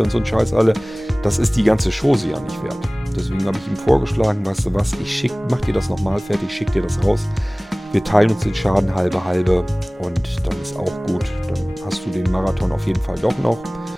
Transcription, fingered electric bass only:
X:1
M:4/4
L:1/16
Q:"Swing 16ths" 1/4=86
K:Bbm
V:1 name="Fingered electric bass" clef=bass
F,,,3 z4 F,,, A,,,2 z6 | B,,,3 z4 A,,, z2 B,,,2 z4 | F,,,3 z4 F,,, A,,,2 z6 | B,,,3 z4 A,,, z2 B,,,2 z4 |
F,,,3 z4 F,,, A,,,2 z6 |]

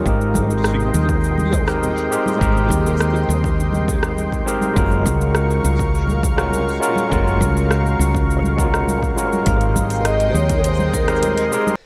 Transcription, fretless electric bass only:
X:1
M:4/4
L:1/8
Q:1/4=102
K:Ab
V:1 name="Fretless electric bass" clef=bass
A,,,3 E,,4 z | A,,, E,,2 E,,4 z | _G,,, D,,2 D,,4 z | _G,,, D,,2 D,,4 z |
A,,,3 E,,4 z |]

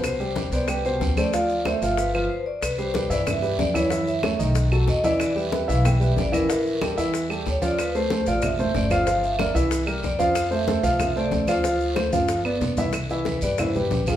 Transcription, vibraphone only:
X:1
M:4/4
L:1/8
Q:1/4=186
K:C
V:1 name="Vibraphone"
c3 d B c2 d- | d2 e2 B2 c d | B c2 d e2 d _d- | _d e2 z3 ^d =d- |
d e2 f g e d _B- | _B3 z3 _d =d | B c2 d e2 d c- | c e2 z3 d c- |
c e2 f e d d c- | c3 z4 z | z2 B d c B2 z |]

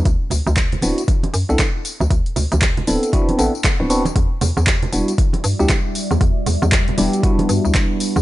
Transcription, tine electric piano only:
X:1
M:4/4
L:1/16
Q:"Swing 16ths" 1/4=117
K:Em
V:1 name="Tine electric piano"
z6 [B,CDEF] z4 [B,CDEA] z4 | z6 [B,CDEA]2 [B,CDEF]2 [B,CDEA] z2 [B,CDEF] [B,CDEF] z | z6 [G,B,DEF] z4 [G,B,DEG] z4 | z6 [G,B,DEG]2 [G,B,DEF]8 |]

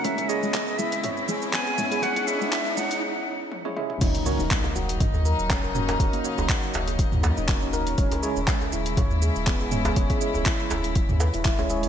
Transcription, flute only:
X:1
M:4/4
L:1/8
Q:"Swing 16ths" 1/4=121
K:Ebphr
V:1 name="Flute"
f e2 f f z a2 | g f2 g z4 | z8 | z8 |
z8 | z8 |]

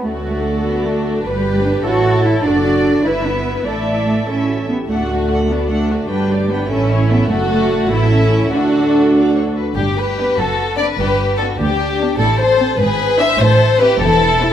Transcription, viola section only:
X:1
M:6/8
L:1/8
Q:3/8=99
K:D
V:1 name="Viola section"
[FA]6 | [GB]3 [EA]3 | [FA]3 [EB]3 | [Ed]3 [EA]2 z |
[DA] F [DA] F [DA] F | [DB] [Gd] [DB] [CA] [Ec] [CA] | [FA]3 [EA]3 | [FA]4- [FA] z |
[K:G] z2 [B,D] z2 [CD] | z2 [B,D] z2 [B,D] | z2 C z2 [DE] | z2 [CE] z2 [CE] |]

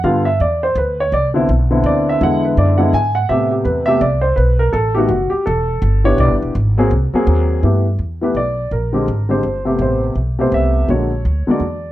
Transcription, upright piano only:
X:1
M:3/4
L:1/8
Q:"Swing" 1/4=166
K:G
V:1 name="Upright piano"
=f e d c B ^c | d z3 d e | f B d f ^g f | e G B e d c |
B _B A G F G | A3 ^c d z | z6 | z3 B d2 |
_B3 c3 | c z2 c e2 | ^c3 d3 |]
V:2 name="Upright piano"
[D,G,B,=F] z4 z | z [D,B,CE] z [D,B,CE]3 | [D,^G,B,E]3 [D,G,B,E] z2 | [C,A,B,G]3 [C,A,B,G] z2 |
z3 [^D,A,B,F] z2 | z3 [E,B,DG]3 | z [_G,_B,C_A] z [G,B,CA]3 | [E,A,B,G] z2 [E,A,B,G] z2 |
z [D,_A,CG] z [D,A,CG] z [C,=A,B,G]- | [C,A,B,G]2 z [C,A,B,G]3 | [D,_A,_B,F] z2 [D,A,B,F] z2 |]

